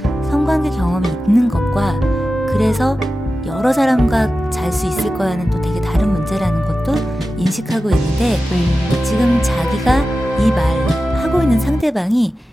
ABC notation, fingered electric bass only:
X:1
M:4/4
L:1/16
Q:1/4=61
K:Clyd
V:1 name="Fingered electric bass" clef=bass
C,,6 G,,,4 G,,,4 z2 | D,,6 A,,,4 A,,,4 z2 | C,,3 C,, C,,6 C,,4 C,,2 |]